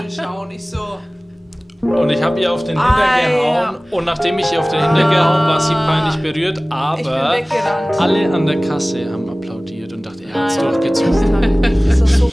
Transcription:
0.00 1.82 F3 medium
0.00 1.83 F4 medium
0.00 1.84 G4 medium
0.00 1.86 G#4 medium
0.00 1.87 D#5 medium
1.83 4.89 A#3 medium
1.83 4.91 F4 medium
1.88 4.15 G#4 medium
1.88 4.16 C5 medium
1.93 4.18 D5 medium
4.19 4.42 G#4 soft
4.19 4.42 F5 medium
4.43 4.57 C5 soft
4.43 4.57 G#5 medium
4.58 4.81 A#4 medium
4.58 4.80 G5 medium
4.82 5.18 G#4 soft
4.82 5.18 F5 medium
4.90 7.97 D#3 medium
4.90 7.98 D#4 medium
4.96 8.00 F4 medium
4.96 7.24 G4 medium
5.01 7.25 D5 medium
7.51 7.65 D5 soft
7.51 7.65 A#5 medium
7.66 7.88 A#4 medium
7.66 7.88 G5 medium
7.89 8.26 G4 soft
7.89 8.26 D#5 medium
7.99 11.05 F#3 medium
7.99 10.30 C#4 medium
8.04 10.31 E4 medium
8.04 10.32 G#4 medium
8.10 10.33 A#4 medium
10.35 10.57 C#4 soft
10.35 10.57 A#4 medium
10.58 10.73 E4 soft
10.58 10.72 C#5 medium
10.73 10.96 E4 medium
10.73 10.95 C5 medium
10.96 11.33 C#4 soft
10.96 11.33 A#4 medium
11.06 12.31 F3 medium
11.06 12.31 C4 medium
11.11 11.69 F1 loud
11.11 12.31 D#4 medium
11.11 12.31 G4 medium
11.17 12.31 G#4 medium
11.74 11.87 G#1 medium
11.88 12.24 C2 medium

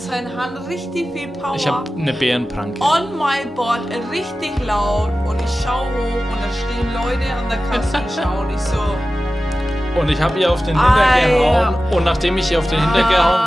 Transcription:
0.00 1.27 F3 medium
0.00 1.27 F#3 medium
0.00 4.53 C#4 medium
0.00 1.27 A#4 medium
0.00 1.27 F#5 medium
0.00 1.27 F6 medium
1.30 4.54 F#3 medium
1.30 4.54 D#4 medium
1.30 4.53 G#4 medium
1.30 4.54 G#4 medium
1.30 4.54 F#5 medium
1.30 4.54 C#6 medium
4.57 4.96 F#1 loud
4.57 11.06 F#3 medium
4.57 13.32 C#4 medium
4.57 13.32 F#4 medium
4.57 7.80 A#4 medium
4.57 7.80 F5 medium
4.57 7.80 A#5 medium
4.57 cajon bass loud
4.77 cajon slap soft
4.97 5.56 C#2 loud
4.97 cajon slap soft
5.18 cajon slap soft
5.39 cajon slap loud
5.59 6.77 F#1 loud
5.59 cajon bass loud
5.79 cajon slap soft
6.00 cajon slap soft
6.20 cajon slap soft
6.40 cajon slap soft
6.81 7.13 F#1 loud
6.81 cajon bass medium
7.02 cajon slap loud
7.12 7.22 C#2 medium
7.22 7.81 F#1 loud
7.22 cajon bass loud
7.42 cajon slap soft
7.63 cajon slap soft
7.83 8.03 G#1 loud
7.83 11.07 D#4 medium
7.83 11.07 G#4 medium
7.83 11.07 C#5 medium
7.83 11.07 G#5 medium
7.83 cajon bass loud
8.04 cajon slap soft
8.24 8.66 G#1 loud
8.24 cajon slap soft
8.45 cajon slap soft
8.65 8.77 A#1 loud
8.65 cajon slap loud
8.75 8.85 G#1 loud
8.86 10.04 G#1 loud
8.86 cajon bass loud
9.06 cajon slap soft
9.26 cajon slap soft
9.47 cajon slap soft
9.67 cajon slap soft
9.87 cajon slap soft
10.08 10.27 G#1 loud
10.08 cajon bass medium
10.29 cajon slap loud
10.49 10.88 G#1 loud
10.49 cajon bass loud
10.69 cajon slap soft
10.90 11.09 G#1 loud
10.90 cajon bass medium
11.10 11.49 F#1 loud
11.10 13.32 F#3 medium
11.10 13.32 A#4 medium
11.10 13.32 F5 medium
11.10 13.32 A#5 medium
11.10 cajon bass loud
11.30 cajon slap soft
11.51 12.09 C#2 loud
11.51 cajon slap soft
11.71 cajon slap soft
11.92 cajon slap loud
12.12 13.30 F#1 loud
12.12 cajon bass medium
12.32 cajon slap soft
12.53 cajon slap soft

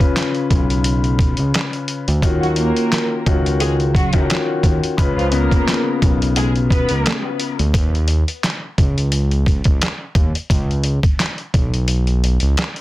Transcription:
0.00 2.04 C#3 medium
0.00 2.04 C#4 medium
0.00 2.04 F4 medium
0.00 2.04 B4 loud
0.00 kick loud
0.00 closed hi-hat medium
0.16 snare loud
0.16 clap loud
0.16 closed hi-hat loud
0.35 closed hi-hat soft
0.50 1.34 B1 medium
0.50 kick medium
0.50 closed hi-hat medium
0.70 closed hi-hat soft
0.84 closed hi-hat loud
1.04 closed hi-hat soft
1.19 kick loud
1.19 closed hi-hat medium
1.37 1.53 C#2 medium
1.37 closed hi-hat medium
1.54 snare loud
1.54 clap loud
1.54 closed hi-hat medium
1.73 closed hi-hat soft
1.88 closed hi-hat medium
2.08 2.22 D2 medium
2.08 closed hi-hat medium
2.22 2.72 D#2 loud
2.22 3.19 D#3 medium
2.22 3.19 C#4 medium
2.22 3.19 F4 medium
2.22 3.19 F#4 loud
2.22 kick loud
2.22 closed hi-hat loud
2.41 2.53 F#3 medium
2.41 2.53 F#4 medium
2.41 closed hi-hat soft
2.56 3.22 A#3 medium
2.56 3.22 A#4 medium
2.56 closed hi-hat medium
2.77 closed hi-hat soft
2.92 snare loud
2.92 clap loud
2.92 closed hi-hat loud
3.26 4.10 C#2 loud
3.26 3.90 D#3 medium
3.26 3.90 C#4 medium
3.26 3.91 F4 medium
3.26 3.91 F#4 loud
3.26 kick medium
3.26 closed hi-hat medium
3.46 closed hi-hat soft
3.60 3.75 G#3 medium
3.60 3.75 G#4 medium
3.60 closed hi-hat loud
3.80 closed hi-hat soft
3.95 4.22 F#3 medium
3.95 4.22 F#4 medium
3.95 kick loud
3.95 closed hi-hat medium
4.13 4.28 C#2 medium
4.13 4.92 D#3 medium
4.13 4.92 C#4 medium
4.13 4.92 F4 medium
4.13 4.92 F#4 loud
4.13 kick medium
4.13 closed hi-hat medium
4.30 snare loud
4.30 clap loud
4.30 closed hi-hat medium
4.63 4.81 D#2 medium
4.63 kick medium
4.63 closed hi-hat medium
4.84 closed hi-hat medium
4.97 5.48 C#2 loud
4.97 5.30 C#3 medium
4.97 5.30 C#4 medium
4.97 5.30 F4 medium
4.97 5.30 B4 loud
4.97 kick loud
4.97 closed hi-hat loud
5.17 5.30 F3 medium
5.17 5.30 F4 medium
5.17 closed hi-hat soft
5.32 7.56 C#3 medium
5.32 5.98 A#3 medium
5.32 7.56 B3 loud
5.32 7.56 C#4 medium
5.32 7.56 F4 medium
5.32 5.98 A#4 medium
5.32 closed hi-hat medium
5.51 kick loud
5.51 closed hi-hat soft
5.68 snare loud
5.68 clap loud
5.68 closed hi-hat loud
6.02 6.86 B1 medium
6.02 kick medium
6.02 closed hi-hat medium
6.22 closed hi-hat soft
6.36 6.51 G#3 medium
6.36 6.51 G#4 loud
6.36 closed hi-hat loud
6.56 closed hi-hat soft
6.71 7.21 B3 medium
6.71 7.21 B4 loud
6.71 kick loud
6.71 closed hi-hat medium
6.89 7.04 C#2 medium
6.89 closed hi-hat medium
7.06 snare loud
7.06 clap loud
7.06 closed hi-hat medium
7.40 closed hi-hat medium
7.59 7.73 D2 medium
7.59 closed hi-hat soft
7.74 8.24 D#2 loud
7.74 kick loud
7.74 closed hi-hat loud
7.95 closed hi-hat soft
8.08 closed hi-hat medium
8.28 closed hi-hat soft
8.44 snare loud
8.44 clap loud
8.44 closed hi-hat loud
8.78 9.62 C#2 medium
8.78 kick medium
8.78 closed hi-hat medium
8.98 closed hi-hat soft
9.12 closed hi-hat loud
9.31 closed hi-hat soft
9.46 kick loud
9.46 closed hi-hat medium
9.64 9.80 C#2 medium
9.64 kick medium
9.64 closed hi-hat medium
9.82 snare loud
9.82 clap loud
9.82 closed hi-hat loud
10.15 10.33 D#2 medium
10.15 kick loud
10.15 closed hi-hat medium
10.35 closed hi-hat medium
10.50 11.00 C#2 loud
10.50 kick loud
10.50 closed hi-hat loud
10.71 closed hi-hat soft
10.84 closed hi-hat medium
11.03 kick loud
11.03 closed hi-hat soft
11.20 snare loud
11.20 clap loud
11.20 closed hi-hat loud
11.38 closed hi-hat soft
11.54 12.38 B1 medium
11.54 kick medium
11.54 closed hi-hat medium
11.74 closed hi-hat soft
11.88 closed hi-hat loud
12.07 closed hi-hat soft
12.24 closed hi-hat medium
12.40 12.56 C#2 medium
12.40 closed hi-hat medium
12.57 snare loud
12.57 clap loud
12.57 closed hi-hat medium
12.76 closed hi-hat soft

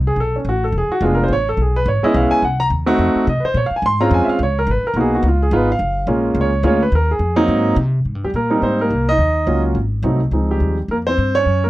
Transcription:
0.00 0.15 C2 medium
0.07 0.17 G#4 medium
0.16 0.44 B1 medium
0.20 0.35 A4 medium
0.36 0.46 C#4 medium
0.45 0.72 A1 medium
0.49 0.63 F#4 medium
0.64 0.74 A4 medium
0.72 0.88 E1 medium
0.78 0.92 G#4 medium
0.89 1.02 F#4 medium
0.89 muted upright bass stroke soft
1.01 1.28 F1 loud
1.01 1.30 G#3 medium
1.01 1.30 B3 medium
1.01 1.30 D4 medium
1.01 1.30 F4 medium
1.05 1.12 G#4 medium
1.15 1.22 A#4 medium
1.24 1.31 C5 medium
1.28 1.56 A1 medium
1.33 1.47 C#5 loud
1.49 1.59 A4 medium
1.57 1.85 B1 medium
1.61 1.76 G#4 medium
1.76 1.87 B4 medium
1.86 2.01 G#1 loud
1.86 2.03 C#5 medium
2.02 2.40 G#3 medium
2.02 2.40 B3 medium
2.02 2.40 C#4 medium
2.02 2.41 E4 loud
2.02 2.15 D#5 medium
2.02 muted upright bass stroke soft
2.14 2.30 B1 loud
2.14 2.31 F5 loud
2.31 2.42 G#5 loud
2.31 muted upright bass stroke soft
2.42 2.70 C2 medium
2.42 2.60 F#5 medium
2.60 2.66 A#5 loud
2.70 2.98 D#2 medium
2.86 3.24 A3 medium
2.86 3.24 C4 medium
2.86 3.24 D#4 medium
2.86 3.24 F#4 loud
2.99 3.14 F2 medium
3.15 muted upright bass stroke soft
3.27 3.42 C3 loud
3.27 3.44 D#5 medium
3.40 3.42 B4 medium
3.40 muted upright bass stroke soft
3.45 3.55 C5 loud
3.54 3.70 A#2 medium
3.54 3.65 C#5 medium
3.66 3.74 F5 medium
3.71 muted upright bass stroke soft
3.76 3.84 G#5 medium
3.82 4.10 G#2 medium
3.82 4.01 C6 loud
4.00 4.37 G#3 medium
4.00 4.37 C4 medium
4.00 4.38 C#4 medium
4.00 4.38 F4 loud
4.00 4.11 A#5 medium
4.11 4.26 F2 loud
4.11 4.29 G#5 medium
4.25 4.26 E5 medium
4.25 muted upright bass stroke soft
4.29 4.40 F5 loud
4.39 4.66 C#2 medium
4.43 4.57 C#5 medium
4.59 4.68 A#4 medium
4.67 4.82 G#1 medium
4.71 4.85 B4 medium
4.83 4.97 A#4 medium
4.83 muted upright bass stroke soft
4.94 5.22 B1 medium
4.94 5.24 A#3 medium
4.94 5.24 B3 medium
4.94 5.24 D#4 medium
4.94 5.13 F#4 medium
5.01 5.14 G#4 medium
5.15 5.25 F#4 medium
5.23 5.50 C#2 loud
5.28 5.42 F4 medium
5.43 5.53 G#4 medium
5.51 5.78 G#1 loud
5.51 5.67 G#3 medium
5.51 5.67 B3 medium
5.51 5.67 D#4 medium
5.51 5.67 F4 medium
5.56 5.70 B4 medium
5.72 6.07 F5 loud
5.79 6.06 F#1 medium
6.07 6.34 A#1 medium
6.07 6.49 G#3 medium
6.07 6.49 A#3 medium
6.07 6.49 C#4 medium
6.07 6.49 F4 medium
6.35 6.63 C#2 loud
6.41 6.65 C#5 medium
6.63 6.91 D2 loud
6.63 6.79 G#3 medium
6.63 6.79 A#3 medium
6.63 6.79 C#4 medium
6.63 6.79 F4 medium
6.67 6.82 C#5 medium
6.83 6.93 B4 medium
6.92 7.19 D#2 medium
6.92 7.10 A#4 medium
7.11 7.36 G#4 medium
7.19 7.47 F2 medium
7.36 7.74 F#3 medium
7.36 7.74 A#3 medium
7.36 7.74 C4 medium
7.36 7.74 D#4 loud
7.48 7.76 G#2 medium
7.76 8.04 C3 loud
8.05 8.15 G#2 medium
8.15 8.23 G2 soft
8.24 8.33 D#2 medium
8.24 8.29 G3 medium
8.24 8.29 G4 medium
8.34 8.61 A#2 medium
8.34 8.49 A#3 medium
8.34 8.61 A#4 medium
8.50 8.88 G3 medium
8.50 8.81 A#3 medium
8.50 8.62 C4 medium
8.50 8.88 D#4 medium
8.62 8.90 G#2 medium
8.62 8.79 C4 medium
8.62 8.78 C5 medium
8.81 9.07 A#3 medium
8.81 9.09 A#4 medium
8.90 9.18 C2 medium
9.09 9.62 D#4 medium
9.09 9.61 D#5 loud
9.18 9.46 D#2 medium
9.47 9.74 C#2 medium
9.47 9.75 F#3 medium
9.47 9.76 A#3 medium
9.47 9.76 C#4 medium
9.47 9.76 F4 medium
9.75 10.02 G#1 medium
10.03 10.31 C2 loud
10.03 10.19 F#3 medium
10.03 10.19 A3 medium
10.03 10.19 C4 medium
10.03 10.19 D#4 medium
10.31 10.59 C#2 medium
10.31 10.75 F3 medium
10.31 10.75 G#3 soft
10.31 10.75 C4 soft
10.31 10.75 D#4 medium
10.51 10.77 G3 medium
10.51 10.77 G4 medium
10.60 10.88 D#2 medium
10.88 11.16 F2 medium
10.88 10.97 A#3 medium
10.88 10.96 A#4 medium
11.07 11.34 C4 medium
11.07 11.36 C5 loud
11.18 11.45 G2 medium
11.35 11.62 C#4 medium
11.35 11.64 C#5 loud
11.46 11.70 F#2 medium
11.64 11.70 A#3 medium
11.64 11.70 A#4 medium

